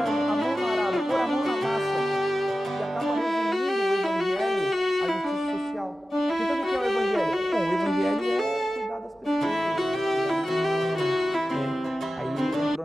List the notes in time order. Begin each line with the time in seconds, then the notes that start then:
0.04 A2 F#3 C4 D4 D5
0.39 A2 F#3 C4 D4 E4 E5
0.56 A2 F#3 C4 D4 F#4 F#5
0.92 F#3 C4 D4 D5
1.09 A2 F#3 C4 D4 E4 E5
1.28 D4 D5
1.43 A2 F#3 C4 D4 F#4 F#5
1.61 G2 D3 B3 D4 G4 G5
1.96 G2 D3 B3 D4
2.14 G2 D3 B3 D4
2.48 D3 B3 D4
2.65 G2 D3 B3 D4
3.00 G2 D3 B3 D4 D5
3.17 E4 E5
3.52 F#4 F#5
3.68 G4 G5
4.04 E4 E5
4.20 F#4 F#5
4.38 G4 G5
4.56 G5
4.72 F#4 F#5
5.08 E4
5.24 D4 D5
5.48 E5
6.11 D4 D5
6.28 E4 E5
6.61 F#5 G5
6.65 F#4
6.81 G4 G5
7.17 E4 E5
7.33 F#4 F#5
7.51 E4 E5
7.78 E5
7.84 D4 D5
8.21 F#4 F#5
8.37 A4 A5
9.25 D4 D5
9.41 A2 E3 C4 E4 E5
9.77 A2 E3 C4 E4 F#4 F#5
9.93 A2 E3 C4 E4 G4 G5
10.29 E3 C4 E4
10.45 A2 E3 C4 E4 F#4 F#5
10.64 G4 G5
10.81 A2 E3 C4 E4
10.97 G2 E3 C4 E4 F#4 F#5
11.15 F#5
11.32 G2 E3 C4 E4 E5
11.49 G2 E3 C4 E4 C5
11.84 E3 C4 E4
12.01 G2 E3 C4 E4
12.36 G2 E3 C4 E4 C5
12.52 A2 F#3 C4 D4 D5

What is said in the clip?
a mão no arado, pôr a mão na massa. E acaba resumindo o evangelho à justiça social. Então o que é o evangelho? Bom, o evangelho é cuidar das pessoas, é cuidar do irmão, é. Aí entrou